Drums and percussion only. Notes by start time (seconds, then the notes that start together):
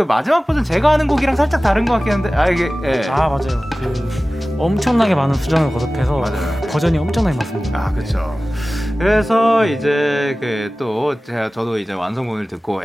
0.49 kick
0.72 shaker
1.09 low woodblock, shaker
1.18 cross-stick, shaker
1.32 low woodblock
1.64 kick, shaker
1.78 low woodblock
1.87 cross-stick
2.10 shaker
2.33 kick
2.56 shaker
2.93 low woodblock, shaker
3.02 shaker
3.17 kick, low woodblock, shaker
3.40 low woodblock
3.49 kick, shaker
3.72 cross-stick
3.86 low woodblock
3.95 shaker
4.18 kick
4.41 shaker
4.78 low woodblock, shaker
4.87 cross-stick, shaker
5.01 low woodblock
5.33 kick, shaker
5.47 low woodblock
5.56 cross-stick
5.79 shaker
6.02 kick
6.25 shaker
6.62 low woodblock, shaker
6.72 shaker
6.85 kick, low woodblock, shaker
7.08 low woodblock
7.17 kick, shaker
7.41 cross-stick
7.55 low woodblock
7.64 shaker
7.87 kick
8.10 kick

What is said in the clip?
마지막 버전 제가 하는 곡이랑 살짝 다른 것 같긴 한데, 아 이게 예. 아 맞아요. 그 엄청나게 많은 수정을 거듭해서 맞아요. 예. 버전이 엄청나게 많습니다. 아, 그렇죠. 그래서 이제 그또 제가 저도 이제 완성본을 듣고